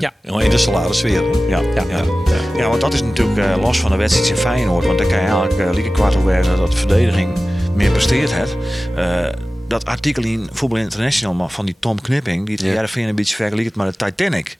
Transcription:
0.40 upright bass A#1, nylon-string guitar A#3 D4 A4 C5, kick, cross-stick, closed hi-hat, shaker
0.45 nylon-string guitar A#4
0.64 nylon-string guitar C5, closed hi-hat, shaker
0.87 closed hi-hat, shaker
1.10 nylon-string guitar D4 G#4, kick, closed hi-hat, shaker
1.14 nylon-string guitar A#4
1.33 upright bass A#1, nylon-string guitar A#3, kick, cross-stick, closed hi-hat, shaker
1.56 nylon-string guitar D4 G#4 B4, closed hi-hat, shaker
1.61 nylon-string guitar G#4
1.79 upright bass F2, closed hi-hat, shaker
2.03 kick, cross-stick, closed hi-hat, shaker
2.08 nylon-string guitar B4
2.26 upright bass D#2, nylon-string guitar D#3 C#4 F#4 A#4, kick, closed hi-hat, shaker
2.31 nylon-string guitar C#5
2.49 closed hi-hat, shaker
2.55 nylon-string guitar A#4
2.72 nylon-string guitar C#4 F#4 A#4, cross-stick, closed hi-hat, shaker
2.95 kick, closed hi-hat, shaker
3.18 upright bass G#1, nylon-string guitar G#3 C4 F#4 A#4, kick, closed hi-hat, shaker
3.42 nylon-string guitar C4 F#4 A#4, cross-stick, closed hi-hat, shaker
3.65 upright bass D#2, closed hi-hat, shaker
3.88 kick, closed hi-hat, shaker
4.11 upright bass A#1, nylon-string guitar A#3 D4 A4 C5, kick, cross-stick, closed hi-hat, shaker
4.15 nylon-string guitar A#4
4.35 nylon-string guitar C5, closed hi-hat, shaker
4.58 closed hi-hat, shaker
4.81 nylon-string guitar D4 A#4 C5, kick, closed hi-hat, shaker
5.04 upright bass F2, nylon-string guitar F3, kick, cross-stick, closed hi-hat, shaker
5.27 nylon-string guitar D4 A4 C5, closed hi-hat, shaker
5.31 nylon-string guitar C5
5.50 upright bass F2, closed hi-hat, shaker
5.73 nylon-string guitar A#4, kick, cross-stick, closed hi-hat, shaker
5.97 upright bass A#1, nylon-string guitar A#3 D4 A4 C5, kick, closed hi-hat, shaker
6.20 closed hi-hat, shaker
6.43 nylon-string guitar D4 C5, cross-stick, closed hi-hat, shaker
6.66 kick, closed hi-hat, shaker
6.90 upright bass F2, nylon-string guitar F3, kick, closed hi-hat, shaker
7.12 nylon-string guitar D4 C5, cross-stick, closed hi-hat, shaker
7.36 upright bass F2, closed hi-hat, shaker
7.59 kick, closed hi-hat, shaker
7.79 upright bass A#1, nylon-string guitar A#3, kick, snare, shaker
7.85 nylon-string guitar D4 A#4
7.90 nylon-string guitar A4
7.94 nylon-string guitar C5
8.02 upright bass A#1, nylon-string guitar A#3, kick, crash, shaker
8.08 nylon-string guitar D4 A#4
8.17 nylon-string guitar C5

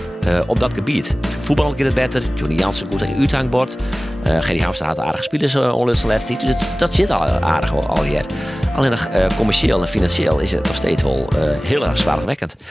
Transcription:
Already playing: clean electric guitar E3 A3 C4, soft synth lead A4
0.22 analog synth bass A1, clean electric guitar E3 A3 C4, kick, closed hi-hat
0.42 closed hi-hat
0.55 analog synth bass A#1, clean electric guitar A#2 F3 A3 D4, kick, closed hi-hat
0.89 clean electric guitar F3 A3 D4, closed hi-hat
1.10 analog synth bass A#1, kick, closed hi-hat
1.22 clean electric guitar A#2 F3 A3 D4, snare, closed hi-hat
1.56 clean electric guitar F3 A3 D4, soft synth lead C5, kick, closed hi-hat
1.79 closed hi-hat
1.90 clean electric guitar A#2 F3 A3 D4, kick, closed hi-hat
2.24 analog synth bass A1, clean electric guitar F3 A3 D4, closed hi-hat
2.45 closed hi-hat
2.58 clean electric guitar F3 A3 D4, snare, closed hi-hat
2.91 analog synth bass G1, clean electric guitar F3 A#3 D4, soft synth lead G5, closed hi-hat
3.11 closed hi-hat
3.25 analog synth bass G1, clean electric guitar G2 F3 A#3 D4, kick, closed hi-hat
3.58 clean electric guitar F3 A#3 D4, closed hi-hat
3.79 analog synth bass G1, closed hi-hat
3.92 clean electric guitar G2 F3 A#3 D4, snare, closed hi-hat
4.12 closed hi-hat
4.25 clean electric guitar F3 A#3 D4, soft synth lead D5, kick, snare, closed hi-hat
4.48 closed hi-hat
4.60 soft synth lead C5, kick, snare
5.27 soft synth lead E5
5.93 analog synth bass F1, clean electric guitar F2 E3 A3 C4, analog synth pad C3 E3 C4 A4 C5, kick, closed hi-hat, crash
5.97 soft synth lead F5
6.27 clean electric guitar E3 A3 C4, soft synth lead F5, closed hi-hat
6.47 analog synth bass F1, closed hi-hat
6.61 clean electric guitar F2 E3 A3 C4, snare, closed hi-hat
6.94 clean electric guitar E3 A3 C4, soft synth lead D5, kick, closed hi-hat
7.16 closed hi-hat
7.28 clean electric guitar F2 E3 A3 C4, analog synth bass F2, soft synth lead C5, kick, closed hi-hat
7.49 closed hi-hat
7.62 analog synth bass A1, clean electric guitar E3 A3 C4, soft synth lead E5, closed hi-hat
7.83 closed hi-hat
7.96 analog synth bass E1, clean electric guitar E3 A3 C4, snare, closed hi-hat
8.16 closed hi-hat
8.29 analog synth bass G1, clean electric guitar E3 A3 C4, closed hi-hat
8.49 closed hi-hat
8.63 analog synth bass F1, clean electric guitar F2 E3 A3 C4, analog synth pad D5, soft synth lead F5, kick, closed hi-hat
8.96 clean electric guitar E3 A3 C4, soft synth lead F5, closed hi-hat
9.17 analog synth bass F1, closed hi-hat
9.30 clean electric guitar F2 E3 A3 C4, snare, closed hi-hat
9.63 clean electric guitar E3 A3 C4, soft synth lead D5, kick, closed hi-hat
9.85 closed hi-hat
9.97 clean electric guitar F2 E3 A3 C4, analog synth bass F2, soft synth lead C5, kick, closed hi-hat
10.18 closed hi-hat
10.31 analog synth bass C2, clean electric guitar E3 A3 C4, kick, closed hi-hat
10.52 closed hi-hat
10.64 clean electric guitar F2 E3 A3 C4, soft synth lead E5, snare, closed hi-hat
10.85 closed hi-hat
10.98 analog synth bass A1, clean electric guitar E3 A3 C4, kick, closed hi-hat
11.18 closed hi-hat
11.31 analog synth bass A#1, clean electric guitar A#2 F3 A3 D4, analog synth pad A#2 D4, soft synth lead D5, kick, closed hi-hat
11.65 clean electric guitar F3 A3 D4, soft synth lead C5, closed hi-hat
11.85 analog synth bass A#1, closed hi-hat
11.98 clean electric guitar A#2 F3 A3 D4, snare, closed hi-hat

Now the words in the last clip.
eh, op dat gebied. Voetbal gaat het beter. Johnny Jansen goed in uithangbord. Uh, Gerry Hamster had aardige spelers uh, onlangs. Dus dat zit al aardig al, al. Alleen nog commercieel en financieel is het toch steeds wel heel erg zwaarwekkend.